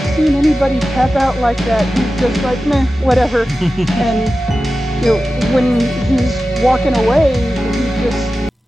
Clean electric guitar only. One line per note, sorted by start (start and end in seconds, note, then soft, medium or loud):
0.00 1.35 C#3 medium
0.00 1.35 A3 medium
0.00 1.36 F#4 medium
0.00 1.36 G#4 medium
1.95 4.43 A3 medium
1.95 4.43 C#4 medium
1.95 4.44 F#4 medium
1.95 4.44 G#4 medium
4.48 7.51 C#3 medium
4.48 7.51 A3 medium
4.48 7.51 F#4 medium
4.48 7.52 G#4 loud
7.56 8.07 A3 medium
7.56 8.07 C#4 medium
7.56 8.08 F#4 medium
7.56 8.08 G#4 loud
8.11 8.49 A3 medium
8.11 8.49 C#4 medium
8.11 8.49 F#4 medium
8.11 8.49 G#4 medium